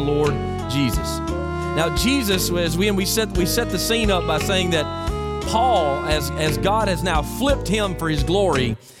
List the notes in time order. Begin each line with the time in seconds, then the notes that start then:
Already playing: A#1 G#3 B3 D#4 F#4 G#4 A#4 B4
0.08 F#4
0.24 F#1 F#3 C#4 E4 G#4, finger snap, closed hi-hat
0.28 A3 F#4
0.59 E4 G#4, closed hi-hat
0.93 D2 E4, kick, closed hi-hat
1.27 D#2 D#3 F#3 D#4 F4, closed hi-hat
1.31 C5
1.38 C#5
1.62 F#3, closed hi-hat
1.97 D#2 C#4, kick, closed hi-hat
2.30 G1 G3 D4 F4, finger snap, closed hi-hat
2.35 A#3 A4
2.65 A#1 G4, closed hi-hat
2.83 A4
3.01 F4, closed hi-hat
3.35 G#1 G#3 D#4 F#4 A#4, kick, closed hi-hat
3.39 D#4 B4
3.69 B3, closed hi-hat
4.04 A#1 E4 G#4, kick, closed hi-hat
4.21 F#4
4.38 F#1 F#3 C#4 E4 F#4, finger snap, closed hi-hat
4.42 A3 G#4
4.73 E4 G#4, closed hi-hat
5.07 D2 E4 G#4, kick, closed hi-hat
5.42 D#2 D#3 D#4 F4, closed hi-hat
5.46 F#3 C#5
5.76 F#3, closed hi-hat
6.10 D#2 C#4, kick, closed hi-hat
6.45 G1 G3 D4 F4, finger snap, closed hi-hat
6.49 A#3 A4
6.80 A#1 A4, closed hi-hat
7.15 F4, kick, closed hi-hat
7.49 G#1 G#3 D#4 F#4 A#4, kick, closed hi-hat
7.53 B4
7.83 B3, closed hi-hat
8.18 A#1 F#4, kick, closed hi-hat
8.52 F#1 F#3 A3 C#4 E4 G#4, finger snap, closed hi-hat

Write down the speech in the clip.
Lord Jesus. Now, Jesus, as we, and we set, we set the scene up by saying that Paul, as, as God has now flipped him for his glory,